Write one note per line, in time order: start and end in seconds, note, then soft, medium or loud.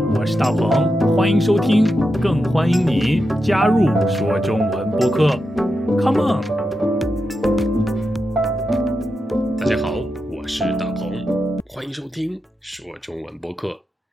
0.00 0.10 G2 soft
0.00 0.11 B2 soft
0.00 0.11 D3 soft
0.00 0.10 G3 soft
0.00 0.11 D4 soft
0.00 0.67 E4 soft
0.00 0.11 B4 soft
0.00 0.73 C5 medium
0.00 0.10 E5 medium
0.08 0.99 A2 medium
0.25 0.53 E3 soft
0.40 0.69 C4 soft
0.54 0.84 E3 soft
0.70 1.31 C4 soft
0.70 1.03 E5 medium
0.85 1.15 E3 soft
1.00 1.93 A2 medium
1.00 3.24 E4 soft
1.00 3.24 B4 medium
1.16 1.46 E3 soft
1.33 1.63 C4 soft
1.48 1.80 E3 soft
1.64 1.95 C4 soft
1.82 1.97 E3 soft
1.97 2.92 D2 medium
2.14 2.43 B2 soft
2.29 2.92 D3 soft
2.45 2.78 B2 soft
2.63 2.94 B3 soft
2.80 2.95 B2 soft
2.96 3.91 D2 soft
3.13 3.45 A2 soft
3.30 3.93 D3 soft
3.47 3.78 A2 soft
3.61 3.93 F#3 soft
3.61 3.92 F#5 medium
3.80 3.94 A2 soft
3.95 5.84 G2 soft
3.95 4.88 B4 soft
3.95 4.28 E5 medium
4.27 4.60 D5 medium
4.60 4.93 E5 medium
4.92 5.54 A3 soft
4.92 5.54 B3 soft
4.92 5.54 G4 soft
4.92 5.84 B4 soft
4.92 5.91 D5 medium
5.55 5.87 A3 soft
5.55 5.86 B3 soft
5.55 5.87 G4 soft
5.88 7.72 G#2 soft
5.88 6.79 D4 soft
5.88 6.21 B4 medium
6.18 6.51 C5 medium
6.49 6.78 D5 medium
6.80 7.42 G#3 soft
6.80 7.42 D4 soft
6.80 7.42 E4 soft
6.80 7.39 D5 medium
7.43 7.74 G#3 soft
7.43 7.75 D4 soft
7.43 8.34 E4 medium
7.43 8.40 C5 medium
7.75 9.61 A2 medium
8.36 8.70 E5 medium
8.68 9.31 A3 soft
8.68 9.31 B3 soft
8.68 9.31 C4 soft
8.68 9.35 D5 medium
9.31 9.65 A3 soft
9.31 9.65 C4 soft
9.31 9.66 C5 medium
9.64 11.56 D2 soft
9.64 10.59 F#4 soft
9.64 10.65 D5 medium
10.61 11.26 F#3 soft
10.61 11.26 A3 soft
10.61 11.26 D4 soft
10.61 11.23 E5 medium
11.27 11.59 F#3 soft
11.27 11.59 A3 soft
11.27 11.60 D4 soft
11.27 11.60 B4 soft
11.27 11.60 D5 medium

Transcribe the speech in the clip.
我是大鹏，欢迎收听，更欢迎你加入说中文播客。Come on！大家好，我是大鹏，欢迎收听说中文播客。